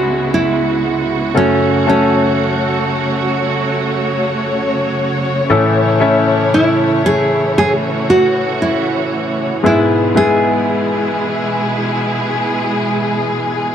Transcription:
0.00 1.32 C#2 medium
0.00 1.32 G#2 medium
0.00 1.32 C#3 medium
0.00 1.32 G#3 medium
0.00 1.32 B3 medium
0.00 1.32 E4 medium
0.00 0.35 F#4 medium
0.00 5.45 F#4 medium
0.34 1.33 E4 medium
1.34 5.46 F#2 soft
1.34 5.45 C#3 soft
1.34 9.59 C#3 medium
1.34 5.45 F#3 medium
1.34 1.85 A3 medium
1.34 5.46 A3 medium
1.34 1.85 C#4 medium
1.34 1.88 C#4 medium
1.34 1.85 F#4 medium
1.34 1.86 A4 medium
1.34 9.59 C#5 medium
1.86 3.84 A3 medium
1.86 3.84 C#4 medium
1.86 4.95 C#4 medium
1.86 3.84 F#4 medium
1.86 3.85 A4 medium
5.49 9.60 A2 medium
5.49 13.75 E3 medium
5.49 9.60 E3 medium
5.49 9.59 A3 medium
5.49 5.98 A3 medium
5.49 5.99 C#4 medium
5.49 7.54 E4 medium
5.49 5.99 E4 medium
5.49 6.00 A4 medium
6.00 7.97 A3 medium
6.00 7.98 C#4 medium
6.00 7.98 E4 medium
6.00 7.98 C#5 medium
6.54 7.02 E4 medium
7.06 7.57 G#4 medium
7.57 9.62 F#4 medium
7.57 7.72 G#4 medium
8.10 8.63 F#4 medium
8.62 9.65 E4 medium
9.63 13.74 G#2 medium
9.63 13.75 B2 medium
9.63 10.13 G#3 medium
9.63 13.75 G#3 medium
9.63 10.13 B3 medium
9.63 13.74 E4 medium
9.63 10.13 E4 medium
9.63 10.18 E4 medium
9.63 13.75 G#4 medium
9.63 10.14 G#4 medium
10.15 12.12 G#3 medium
10.15 12.12 B3 medium
10.15 12.13 E4 medium
10.15 12.13 G#4 medium
10.15 13.23 G#4 medium

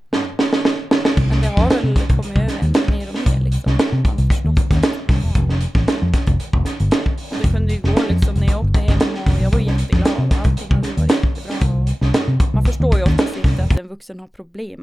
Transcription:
0.13 snare medium
0.39 snare medium
0.53 snare medium
0.65 snare medium
0.91 snare loud
1.05 snare loud
1.17 1.47 C2 loud
1.17 kick medium
1.17 crash medium
1.32 snare soft
1.43 closed hi-hat medium
1.57 1.66 F2 medium
1.57 kick medium
1.57 snare soft
1.70 muted fingered electric bass stroke soft
1.70 snare loud
1.70 closed hi-hat medium
1.83 1.93 C3 medium
1.96 kick medium
1.96 snare soft
1.96 closed hi-hat medium
2.09 2.19 C2 medium
2.09 kick medium
2.09 closed hi-hat medium
2.23 closed hi-hat medium
2.36 2.45 C2 medium
2.36 kick medium
2.48 snare soft
2.48 closed hi-hat medium
2.62 2.71 D#2 medium
2.62 closed hi-hat soft
2.74 snare loud
2.74 closed hi-hat loud
2.88 kick medium
3.00 open hi-hat medium
3.14 snare soft
3.26 3.56 C2 loud
3.26 kick medium
3.26 closed hi-hat medium
3.52 closed hi-hat medium
3.66 3.75 C2 medium
3.66 snare soft
3.79 snare loud
3.79 closed hi-hat medium
3.92 4.01 C3 medium
4.05 kick medium
4.05 closed hi-hat medium
4.18 4.27 C2 medium
4.18 closed hi-hat soft
4.30 kick medium
4.30 closed hi-hat medium
4.45 4.54 D#2 medium
4.57 kick medium
4.57 closed hi-hat medium
4.71 4.80 D#2 medium
4.71 kick medium
4.71 snare soft
4.71 closed hi-hat soft
4.83 snare loud
4.83 closed hi-hat loud
5.09 5.19 C2 medium
5.09 kick medium
5.09 snare soft
5.09 open hi-hat medium
5.23 5.32 E1 medium
5.35 5.65 F1 loud
5.35 kick medium
5.35 closed hi-hat medium
5.49 snare soft
5.61 closed hi-hat medium
5.75 5.84 A1 medium
5.75 kick medium
5.75 snare soft
5.88 muted fingered electric bass stroke soft
5.88 snare loud
5.88 closed hi-hat medium
6.02 6.11 F2 medium
6.13 kick loud
6.13 snare soft
6.13 closed hi-hat medium
6.27 6.36 F1 medium
6.27 kick medium
6.27 closed hi-hat medium
6.40 closed hi-hat medium
6.53 6.62 F1 medium
6.53 kick medium
6.65 snare soft
6.65 closed hi-hat medium
6.80 6.89 G1 medium
6.80 closed hi-hat soft
6.91 snare loud
6.91 closed hi-hat medium
7.06 kick medium
7.18 open hi-hat medium
7.32 snare soft
7.44 7.73 F1 loud
7.44 kick medium
7.44 closed hi-hat medium
7.69 closed hi-hat medium
7.84 7.93 F1 medium
7.84 snare soft
7.96 muted fingered electric bass stroke soft
7.96 snare loud
7.96 closed hi-hat medium
8.10 8.19 F2 medium
8.22 kick loud
8.22 closed hi-hat medium
8.36 8.45 F1 medium
8.36 closed hi-hat medium
8.48 kick medium
8.48 closed hi-hat medium
8.62 8.71 G1 medium
8.74 kick loud
8.74 closed hi-hat medium
8.88 8.97 G1 medium
8.88 kick loud
8.88 snare soft
8.88 closed hi-hat medium
9.00 snare loud
9.00 closed hi-hat loud
9.15 snare soft
9.26 9.37 F1 medium
9.26 kick medium
9.26 snare soft
9.26 open hi-hat medium
9.40 9.49 B1 loud
9.53 9.82 C2 loud
9.53 kick medium
9.53 closed hi-hat loud
9.67 snare soft
9.78 closed hi-hat medium
9.93 10.02 F2 medium
9.93 kick loud
9.93 snare soft
10.05 muted fingered electric bass stroke soft
10.05 snare loud
10.05 closed hi-hat loud
10.18 10.28 C3 medium
10.31 kick medium
10.31 snare soft
10.31 closed hi-hat medium
10.44 10.54 C2 medium
10.44 kick medium
10.44 closed hi-hat medium
10.57 closed hi-hat medium
10.71 10.80 C2 medium
10.71 kick medium
10.83 snare soft
10.83 closed hi-hat medium
10.97 11.06 D#2 medium
10.97 closed hi-hat soft
11.09 snare loud
11.09 closed hi-hat loud
11.23 kick medium
11.35 open hi-hat medium
11.50 snare soft
11.61 11.91 C2 loud
11.61 kick loud
11.61 closed hi-hat loud
11.87 closed hi-hat medium
12.01 12.11 C2 medium
12.01 snare soft
12.14 snare loud
12.14 closed hi-hat medium
12.28 12.37 C3 medium
12.40 kick loud
12.40 closed hi-hat medium
12.54 12.63 C2 medium
12.65 kick medium
12.65 closed hi-hat medium
12.80 12.89 D#2 medium
12.92 kick medium
12.92 closed hi-hat medium
13.06 13.15 D#2 medium
13.06 kick loud
13.06 snare soft
13.06 closed hi-hat soft
13.18 snare loud
13.18 closed hi-hat loud
13.32 snare soft
13.44 13.55 C2 medium
13.44 kick medium
13.44 snare soft
13.44 open hi-hat medium
13.58 13.67 E1 medium
13.71 13.78 F1 loud
13.71 kick medium
13.71 closed hi-hat medium

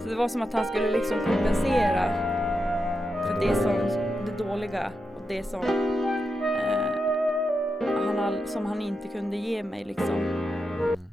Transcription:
0.00 1.23 A#3 medium
0.00 1.24 C4 medium
0.00 0.54 D#4 medium
0.00 0.55 G4 medium
0.57 0.74 A#4 soft
0.57 0.73 G5 medium
0.75 0.92 G4 medium
0.75 0.92 D#5 medium
0.93 1.10 D#4 medium
0.93 1.10 C5 medium
1.11 1.45 D4 soft
1.11 1.45 A#4 medium
1.26 3.41 F2 medium
1.26 1.30 G3 medium
1.26 3.42 A#3 medium
1.30 3.44 G3 medium
1.30 3.45 G#3 medium
1.30 3.43 C4 medium
1.30 3.44 D#4 medium
1.67 2.05 G#5 loud
2.03 3.11 F5 loud
3.13 3.51 D#5 loud
3.45 5.60 A#2 medium
3.45 5.60 G#3 medium
3.45 5.61 C4 medium
3.49 5.62 D4 medium
3.49 5.62 F4 medium
3.49 5.63 G4 medium
3.49 4.30 D5 medium
5.62 7.78 B3 medium
5.62 7.79 D#4 medium
5.67 7.80 F4 medium
5.67 7.80 G4 medium
6.03 6.17 G5 loud
6.40 7.50 D#5 loud
7.49 7.84 D5 medium
7.81 9.96 A#3 medium
7.81 9.97 C4 medium
7.85 9.98 D#4 medium
7.85 9.99 G4 medium
7.85 8.62 D#5 loud
9.97 10.95 F2 medium
9.97 10.95 G#3 medium
9.97 10.95 A#3 medium
9.97 10.95 C4 medium
10.02 10.95 D#4 medium
10.02 10.95 G4 medium
10.77 10.95 A#4 loud

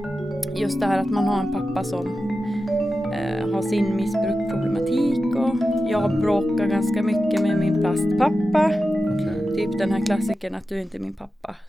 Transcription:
0.04 1.51 D3 medium
0.18 0.39 F#4 medium
0.31 0.52 C#5 medium
0.45 0.64 F#4 medium
0.56 0.76 C#4 medium
0.70 0.82 B3 medium
0.81 1.01 C#4 medium
0.94 1.07 B3 medium
1.05 1.26 C#4 medium
1.17 1.38 F#5 medium
1.32 1.52 F#4 medium
1.43 1.56 C#4 medium
1.57 3.02 B2 medium
1.68 1.89 D4 medium
1.81 2.01 A4 medium
1.93 2.13 D4 medium
2.06 2.26 A3 medium
2.18 2.30 G#3 medium
2.30 2.50 A3 medium
2.44 2.56 G#3 medium
2.54 2.75 A3 medium
2.68 2.88 D5 loud
2.80 3.00 D4 medium
2.92 3.05 A3 medium
3.05 4.48 B2 medium
3.16 3.37 E4 medium
3.28 3.49 A4 medium
3.41 3.61 E4 medium
3.54 3.74 A3 medium
3.66 3.79 G#3 medium
3.78 3.98 A3 medium
3.91 4.04 G#3 medium
4.02 4.22 A3 medium
4.14 4.35 E5 loud
4.28 4.48 E4 medium
4.40 4.52 A3 medium
4.51 5.96 C#3 loud
4.63 4.83 E4 medium
4.75 4.96 B4 medium
4.87 5.08 E4 medium
4.97 5.19 B3 medium
5.12 5.25 A#3 medium
5.23 5.44 B3 medium
5.36 5.49 A#3 medium
5.48 5.69 B3 medium
5.61 5.82 E5 loud
5.72 5.94 E4 medium
5.86 6.00 B3 medium
6.00 7.46 C#3 loud
6.10 6.31 D#4 medium
6.23 6.44 A#4 medium
6.37 6.57 D#4 medium
6.49 6.70 A#3 medium
6.62 6.75 G#3 medium
6.73 6.94 A#3 medium
6.87 7.00 G#3 medium
7.00 7.20 A#3 medium
7.12 7.32 D#5 loud
7.24 7.44 D#4 medium
7.36 7.49 A#3 medium
7.49 9.02 E3 loud
7.62 7.83 D#4 medium
7.75 7.96 G#4 medium
7.87 8.08 D#4 medium
7.98 8.20 G#3 medium
8.12 8.26 F#3 medium
8.26 8.47 G#3 medium
8.40 8.53 F#3 medium
8.54 8.75 G#3 medium
8.68 8.88 D#5 medium
8.82 9.02 D#4 medium
8.95 9.07 G#3 medium
9.07 10.34 C#3 medium
9.20 9.41 E4 medium
9.33 9.55 A#4 medium
9.47 9.68 E4 medium
9.60 9.82 A#3 medium
9.74 9.87 G#3 medium
9.87 10.08 A#3 medium
10.02 10.14 G#3 medium
10.14 10.34 A#3 medium
10.28 10.34 E5 medium

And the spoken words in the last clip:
Just det här att man har en pappa som eh, har sin missbruksproblematik och jag Mm. bråkat ganska mycket med min plastpappa. Okej. Typ den här klassikern att du är inte min pappa.